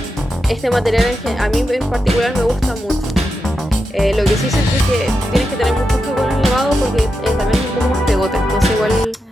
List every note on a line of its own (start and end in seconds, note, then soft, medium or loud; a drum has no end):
0.00 0.16 D4 loud
0.00 closed hi-hat medium
0.17 0.28 F1 loud
0.17 0.31 D3 medium
0.17 closed hi-hat medium
0.30 0.41 F1 medium
0.30 closed hi-hat medium
0.44 0.55 G1 loud
0.44 0.70 D3 medium
0.44 kick loud
0.44 closed hi-hat loud
0.58 closed hi-hat soft
0.71 0.82 G1 loud
0.71 0.97 F3 medium
0.71 closed hi-hat medium
0.85 0.96 G1 medium
0.85 closed hi-hat medium
0.98 1.09 G1 loud
0.98 1.23 G3 medium
0.98 kick loud
0.98 snare loud
0.98 closed hi-hat loud
1.12 closed hi-hat medium
1.26 1.37 D2 medium
1.26 1.52 A#3 loud
1.26 closed hi-hat medium
1.39 1.50 G1 medium
1.39 closed hi-hat medium
1.53 1.65 G1 loud
1.53 1.77 D4 loud
1.53 kick loud
1.53 closed hi-hat loud
1.68 closed hi-hat medium
1.80 1.91 G1 medium
1.80 2.05 D4 medium
1.80 closed hi-hat soft
1.94 2.05 G1 medium
1.94 closed hi-hat medium
2.07 2.18 G1 loud
2.07 2.34 F3 loud
2.07 kick loud
2.07 snare loud
2.07 closed hi-hat medium
2.22 closed hi-hat medium
2.35 2.46 G1 loud
2.35 2.49 G3 medium
2.35 closed hi-hat medium
2.49 2.60 G1 medium
2.49 closed hi-hat medium
2.62 2.73 G#1 loud
2.62 2.88 C4 medium
2.62 kick loud
2.62 closed hi-hat loud
2.76 closed hi-hat medium
2.90 3.01 D#1 loud
2.90 3.14 D#4 loud
2.90 closed hi-hat medium
3.03 3.14 D#1 medium
3.03 closed hi-hat medium
3.16 3.28 D#2 loud
3.16 3.41 D#3 medium
3.16 kick loud
3.16 snare loud
3.16 closed hi-hat medium
3.31 closed hi-hat medium
3.44 3.55 D#2 medium
3.44 3.59 G#3 medium
3.44 closed hi-hat medium
3.58 3.69 D#2 medium
3.58 closed hi-hat medium
3.71 3.82 A1 loud
3.71 3.96 A3 loud
3.71 kick loud
3.71 closed hi-hat loud
3.71 reverse cymbal medium
3.85 closed hi-hat medium
3.99 4.10 A1 medium
3.99 4.23 E3 medium
3.99 closed hi-hat medium
4.12 4.23 A1 medium
4.12 closed hi-hat soft
4.26 4.37 A1 loud
4.26 4.50 A3 medium
4.26 kick loud
4.26 snare loud
4.26 closed hi-hat loud
4.26 high tom medium
4.40 closed hi-hat medium
4.40 high tom medium
4.53 4.64 A1 loud
4.53 4.68 E4 loud
4.53 closed hi-hat medium
4.53 mid tom medium
4.66 4.78 A1 medium
4.66 closed hi-hat medium
4.66 mid tom medium
4.80 4.91 G1 loud
4.80 9.05 D3 medium
4.80 9.05 G3 medium
4.80 5.06 G3 medium
4.80 6.97 A3 medium
4.80 9.05 G4 medium
4.80 6.97 A4 medium
4.80 kick loud
4.80 closed hi-hat loud
4.80 crash loud
4.94 closed hi-hat medium
5.08 5.19 G1 loud
5.08 5.34 A3 medium
5.08 closed hi-hat medium
5.21 5.32 G1 medium
5.21 closed hi-hat medium
5.35 5.46 G1 loud
5.35 5.59 D4 medium
5.35 kick loud
5.35 snare loud
5.35 closed hi-hat loud
5.49 closed hi-hat medium
5.62 5.73 D2 medium
5.62 5.88 G4 loud
5.62 closed hi-hat medium
5.76 5.87 G1 medium
5.76 closed hi-hat medium
5.89 6.01 G1 loud
5.89 6.14 A4 loud
5.89 kick loud
5.89 closed hi-hat loud
6.03 closed hi-hat medium
6.17 6.28 G1 loud
6.17 6.41 A4 medium
6.17 closed hi-hat soft
6.30 6.42 G1 medium
6.30 closed hi-hat soft
6.44 6.55 G1 loud
6.44 6.70 A3 loud
6.44 kick loud
6.44 snare loud
6.44 closed hi-hat loud
6.58 closed hi-hat medium
6.71 6.82 G1 loud
6.71 6.86 D4 medium
6.71 open hi-hat medium
6.85 6.96 G1 medium
6.85 closed hi-hat medium
6.98 7.10 G1 loud
6.98 9.05 B3 medium
6.98 7.25 G4 medium
6.98 9.05 B4 medium
6.98 kick loud
6.98 closed hi-hat medium
7.13 closed hi-hat medium
7.26 7.37 D1 loud
7.26 7.50 B4 loud
7.26 closed hi-hat medium
7.39 7.51 D1 medium
7.39 closed hi-hat medium
7.53 7.64 D2 loud
7.53 7.77 G3 medium
7.53 kick loud
7.53 snare loud
7.53 closed hi-hat loud
7.66 closed hi-hat medium
7.80 7.91 D2 medium
7.80 7.95 B3 medium
7.80 closed hi-hat medium
7.94 8.05 D2 medium
7.94 closed hi-hat medium
8.07 8.19 G1 loud
8.07 8.32 D4 loud
8.07 kick loud
8.07 closed hi-hat loud
8.22 closed hi-hat medium
8.35 8.46 G1 medium
8.35 8.61 G4 medium
8.35 closed hi-hat medium
8.49 8.60 G1 medium
8.49 closed hi-hat medium
8.62 8.73 G1 loud
8.62 8.88 B4 loud
8.62 kick loud
8.62 snare loud
8.62 closed hi-hat loud
8.76 closed hi-hat medium
8.90 9.01 G1 loud
8.90 9.04 G3 medium
8.90 open hi-hat medium